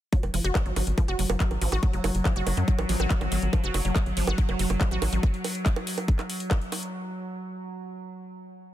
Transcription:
0.13 0.19 F#3 medium
0.13 6.98 F#3 medium
0.13 kick loud
0.13 closed hi-hat medium
0.23 0.30 F#1 medium
0.23 closed hi-hat soft
0.23 high bongo soft
0.34 0.40 F#1 loud
0.34 0.40 F3 medium
0.34 open hi-hat loud
0.44 0.51 F#1 medium
0.44 0.54 F#4 loud
0.44 closed hi-hat medium
0.55 0.64 F#3 medium
0.55 kick loud
0.55 clap loud
0.55 closed hi-hat medium
0.55 high bongo medium
0.66 0.72 G#1 medium
0.66 0.72 F#3 medium
0.66 closed hi-hat soft
0.76 0.83 G#1 loud
0.76 0.83 F#3 medium
0.76 open hi-hat loud
0.76 high bongo soft
0.87 0.94 G#1 medium
0.87 closed hi-hat medium
0.98 1.04 F3 medium
0.98 kick loud
0.98 closed hi-hat medium
0.98 high bongo soft
1.08 1.15 F#1 medium
1.08 1.17 F#4 loud
1.08 closed hi-hat soft
1.19 1.26 F#1 loud
1.19 1.28 F#3 medium
1.19 open hi-hat loud
1.30 1.36 F#1 medium
1.30 1.36 F#3 medium
1.30 closed hi-hat medium
1.30 high bongo medium
1.40 1.46 F#3 medium
1.40 kick loud
1.40 clap loud
1.40 closed hi-hat medium
1.51 1.57 A1 medium
1.51 closed hi-hat soft
1.51 high bongo soft
1.62 1.68 A1 loud
1.62 1.68 F3 medium
1.62 open hi-hat loud
1.72 1.79 A1 medium
1.72 1.81 F#4 loud
1.72 closed hi-hat medium
1.72 high bongo soft
1.83 1.92 F#3 medium
1.83 kick loud
1.83 closed hi-hat medium
1.93 2.00 F#1 medium
1.93 2.00 F#3 medium
1.93 closed hi-hat soft
2.04 2.11 F#1 loud
2.04 2.10 F#3 medium
2.04 open hi-hat loud
2.04 high bongo medium
2.15 2.21 F#1 medium
2.15 closed hi-hat medium
2.25 2.31 F3 medium
2.25 kick loud
2.25 clap loud
2.25 closed hi-hat medium
2.25 high bongo soft
2.36 2.43 F#1 medium
2.36 2.45 F#4 loud
2.36 closed hi-hat soft
2.47 2.53 F#1 loud
2.47 2.56 F#3 medium
2.47 open hi-hat loud
2.47 high bongo soft
2.57 2.64 F#2 medium
2.57 2.63 F#3 medium
2.57 closed hi-hat medium
2.68 2.74 F#3 medium
2.68 kick loud
2.68 closed hi-hat medium
2.79 2.85 A1 medium
2.79 closed hi-hat soft
2.79 high bongo medium
2.89 2.96 A1 loud
2.89 2.95 F3 medium
2.89 open hi-hat loud
3.00 3.06 A1 medium
3.00 3.09 F#4 loud
3.00 closed hi-hat medium
3.00 high bongo soft
3.10 3.20 F#3 medium
3.10 kick loud
3.10 clap loud
3.10 closed hi-hat medium
3.21 3.28 G#1 medium
3.21 3.27 F#3 medium
3.21 closed hi-hat soft
3.21 high bongo soft
3.32 3.38 G#1 loud
3.32 3.38 F#3 medium
3.32 open hi-hat loud
3.42 3.49 G#1 medium
3.42 closed hi-hat medium
3.53 3.59 F3 medium
3.53 kick loud
3.53 closed hi-hat soft
3.53 high bongo medium
3.64 3.70 F#1 medium
3.64 3.73 F#4 loud
3.64 closed hi-hat soft
3.74 3.81 F#1 loud
3.74 3.83 F#3 medium
3.74 open hi-hat loud
3.74 high bongo soft
3.85 3.91 F#1 medium
3.85 3.91 F#3 medium
3.85 closed hi-hat soft
3.96 4.02 F#3 medium
3.96 kick loud
3.96 clap loud
3.96 closed hi-hat medium
3.96 high bongo soft
4.06 4.13 G#1 medium
4.06 closed hi-hat soft
4.17 4.23 G#1 loud
4.17 4.23 F3 medium
4.17 open hi-hat loud
4.27 4.34 G#1 medium
4.27 4.37 F#4 loud
4.27 closed hi-hat medium
4.27 high bongo medium
4.38 4.47 F#3 medium
4.38 kick loud
4.38 closed hi-hat medium
4.49 4.55 F#1 medium
4.49 4.55 F#3 medium
4.49 closed hi-hat soft
4.49 high bongo soft
4.59 4.66 F#1 loud
4.59 4.65 F#3 medium
4.59 open hi-hat loud
4.70 4.77 F#1 loud
4.70 closed hi-hat medium
4.70 high bongo soft
4.81 4.87 F3 medium
4.81 kick loud
4.81 clap loud
4.81 closed hi-hat medium
4.91 4.98 A1 medium
4.91 5.00 F#4 loud
4.91 closed hi-hat soft
5.02 5.09 A1 loud
5.02 5.11 F#3 medium
5.02 open hi-hat loud
5.02 high bongo medium
5.13 5.19 A1 medium
5.13 5.19 F#3 medium
5.13 closed hi-hat medium
5.23 kick loud
5.23 closed hi-hat medium
5.23 high bongo soft
5.34 closed hi-hat soft
5.44 open hi-hat loud
5.44 high bongo soft
5.55 closed hi-hat soft
5.66 kick loud
5.66 clap loud
5.66 closed hi-hat medium
5.76 closed hi-hat soft
5.76 high bongo medium
5.87 open hi-hat loud
5.98 closed hi-hat medium
5.98 high bongo soft
6.08 kick loud
6.08 closed hi-hat medium
6.19 clap soft
6.19 closed hi-hat soft
6.19 high bongo soft
6.30 open hi-hat loud
6.40 closed hi-hat soft
6.51 kick loud
6.51 clap loud
6.51 closed hi-hat medium
6.51 high bongo medium
6.62 closed hi-hat soft
6.72 open hi-hat loud
6.72 high bongo soft
6.83 closed hi-hat soft

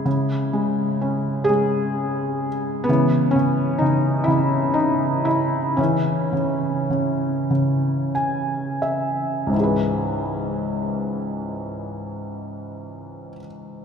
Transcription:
0.00 1.44 E4 medium
0.00 1.43 G#4 medium
0.05 2.84 C#3 medium
0.53 1.48 G#3 soft
1.01 2.84 C#4 soft
1.44 2.48 G#4 medium
1.49 2.85 G#3 soft
2.84 3.34 B3 medium
2.89 3.34 C#3 medium
2.89 4.24 E3 medium
3.31 3.81 C#4 medium
3.36 3.80 C#3 medium
3.78 4.26 C#3 soft
3.78 4.28 D#4 medium
4.24 4.75 E4 medium
4.28 5.74 C#3 soft
4.74 5.26 D#4 medium
5.25 5.79 E4 medium
5.77 6.31 C#3 medium
5.77 8.12 E3 soft
5.77 8.10 C#4 medium
6.33 6.89 C#3 soft
6.90 7.49 C#3 soft
7.51 9.50 C#3 soft
8.15 8.78 G#5 soft
8.82 9.50 E5 soft
9.47 13.28 C#2 soft
9.47 13.31 G#2 soft
9.53 13.34 E3 soft
9.53 13.38 C#4 soft
9.60 13.41 G#4 soft
9.60 13.45 B4 soft

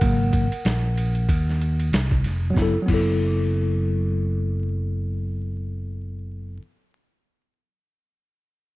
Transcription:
0.00 0.49 G#1 medium
0.00 0.45 C#3 medium
0.00 0.46 F#3 medium
0.00 0.46 A#3 medium
0.00 1.89 A#4 medium
0.00 1.88 F#5 medium
0.00 kick loud
0.00 ride medium
0.33 kick medium
0.33 ride medium
0.52 muted fretless electric bass stroke soft
0.52 ride soft
0.65 1.26 A#1 medium
0.65 snare medium
0.65 hi-hat pedal soft
0.65 ride medium
0.98 ride medium
1.15 ride soft
1.29 1.89 D#2 medium
1.29 kick medium
1.29 ride medium
1.49 snare soft
1.61 ride soft
1.79 ride soft
1.92 2.23 C2 medium
1.92 snare loud
1.92 hi-hat pedal soft
1.92 ride medium
2.11 kick medium
2.24 2.55 F1 medium
2.24 snare soft
2.24 ride soft
2.50 2.73 F#3 medium
2.50 2.75 B3 medium
2.56 2.76 F#1 medium
2.56 2.77 E4 medium
2.56 kick medium
2.56 snare medium
2.62 2.79 A4 medium
2.82 6.55 F#3 medium
2.82 6.57 B3 medium
2.88 6.58 F#1 medium
2.88 6.59 E4 medium
2.88 kick medium
2.88 crash medium
2.94 6.61 A4 medium

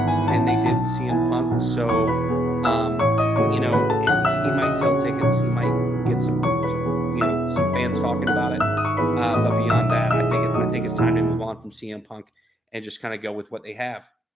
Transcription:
0.00 0.29 G#1 medium
0.00 0.24 E3 medium
0.00 0.24 B3 medium
0.00 0.25 E4 medium
0.00 0.29 F#5 loud
0.00 0.30 B5 medium
0.08 0.27 G#5 medium
0.28 0.66 A1 medium
0.28 0.64 E3 soft
0.28 0.64 C#4 soft
0.28 0.64 E4 soft
0.28 0.47 A5 medium
0.47 0.67 F#5 medium
0.66 1.08 B1 medium
0.66 1.09 A5 medium
1.09 1.48 E3 soft
1.09 1.48 B3 soft
1.09 1.48 E4 soft
1.09 1.51 G#5 medium
1.51 1.90 B1 medium
1.51 1.87 D#3 soft
1.51 1.87 B3 soft
1.51 1.87 F#4 soft
1.89 2.99 E1 soft
1.89 2.98 E2 medium
1.89 2.08 C#5 medium
1.89 2.09 C#6 medium
2.07 2.62 B4 medium
2.07 2.66 B5 medium
2.29 2.63 E3 soft
2.29 2.63 B3 soft
2.29 2.63 G#4 soft
2.65 2.98 E3 soft
2.65 2.99 B3 soft
2.65 2.99 G#4 soft
2.65 2.99 E5 medium
2.65 3.01 E6 medium
2.99 4.04 A1 medium
2.99 4.04 A2 soft
2.99 3.17 C#5 medium
2.99 3.18 C#6 loud
3.18 3.36 D#5 medium
3.18 3.37 D#6 medium
3.36 3.70 C#3 soft
3.36 3.70 A3 soft
3.36 3.70 F#4 medium
3.36 3.71 C#5 medium
3.36 3.73 C#6 medium
3.72 4.04 C#3 soft
3.72 4.04 A3 soft
3.72 4.05 F#4 soft
3.72 3.89 B4 medium
3.72 3.90 B5 medium
3.90 4.06 A4 medium
3.90 4.07 A5 medium
4.07 5.20 A#0 medium
4.07 5.20 A#1 medium
4.07 4.24 F#5 medium
4.07 4.25 F#6 loud
4.25 4.61 E5 medium
4.25 4.63 E6 medium
4.44 4.79 C#3 soft
4.44 4.79 C#4 soft
4.44 4.79 F#4 soft
4.62 4.81 D#5 medium
4.62 4.82 D#6 medium
4.81 5.19 C#3 soft
4.81 5.19 C#4 soft
4.81 5.19 F#4 soft
4.81 5.20 C#5 medium
4.81 5.20 C#6 medium
5.21 6.03 B0 soft
5.21 6.03 B1 medium
5.21 5.61 C#5 medium
5.21 5.63 C#6 medium
5.62 6.01 E3 soft
5.62 6.01 B3 soft
5.62 6.02 G#4 soft
5.62 6.21 B4 soft
5.62 6.24 B5 medium
6.05 6.44 B0 soft
6.05 6.43 B1 soft
6.05 6.41 D#3 soft
6.05 6.41 B3 soft
6.05 6.41 F#4 soft
6.43 7.53 E1 soft
6.43 7.53 E2 soft
6.43 6.63 C#5 medium
6.43 6.63 C#6 medium
6.63 7.17 B4 soft
6.63 7.21 B5 medium
6.84 7.18 E3 soft
6.84 7.18 B3 soft
6.84 7.19 G#4 soft
7.21 7.53 E3 soft
7.21 7.53 B3 soft
7.21 7.54 G#4 soft
7.21 7.54 E5 medium
7.21 7.56 E6 medium
7.56 8.59 F#1 soft
7.56 8.59 F#2 soft
7.56 7.73 C#5 medium
7.56 7.74 C#6 medium
7.73 8.25 B4 soft
7.73 8.27 B5 medium
7.92 8.24 D#3 soft
7.92 8.24 B3 soft
7.92 8.25 A4 soft
8.27 8.59 D#3 soft
8.27 8.59 B3 soft
8.27 8.59 A4 soft
8.27 8.60 F#5 medium
8.27 8.62 F#6 medium
8.60 9.33 G#1 soft
8.60 9.33 G#2 soft
8.60 8.78 E5 medium
8.60 8.79 E6 medium
8.77 8.84 D#6 medium
8.85 8.97 C#6 medium
8.97 9.32 E3 soft
8.97 9.32 B3 soft
8.97 9.32 G#4 soft
8.97 9.33 B4 medium
8.97 9.35 B5 medium
9.33 9.71 A1 soft
9.33 9.71 A2 medium
9.33 9.68 E3 soft
9.33 9.68 A3 soft
9.33 9.69 F#4 soft
9.33 9.52 D#5 medium
9.33 9.53 D#6 medium
9.50 9.70 C#5 medium
9.50 9.71 C#6 medium
9.70 10.53 B0 medium
9.70 10.53 B1 medium
9.70 9.90 E5 medium
9.70 9.91 E6 medium
9.90 10.11 D#5 medium
9.90 10.12 D#6 medium
10.11 10.51 E3 soft
10.11 10.52 G#3 soft
10.11 10.52 G#4 soft
10.11 10.32 E5 medium
10.11 10.33 E6 medium
10.31 10.54 C#5 medium
10.31 10.54 C#6 medium
10.54 10.98 B0 soft
10.54 10.98 B1 medium
10.54 10.96 F#3 soft
10.54 10.96 A3 soft
10.54 10.96 F#4 soft
10.54 10.96 D#5 soft
10.54 10.99 D#6 medium
10.98 11.21 E2 medium
10.98 11.21 B2 soft
10.98 11.21 G#3 soft
10.98 11.22 B3 medium
10.98 11.22 E4 medium
10.98 11.22 G#4 medium
10.98 11.21 E6 soft

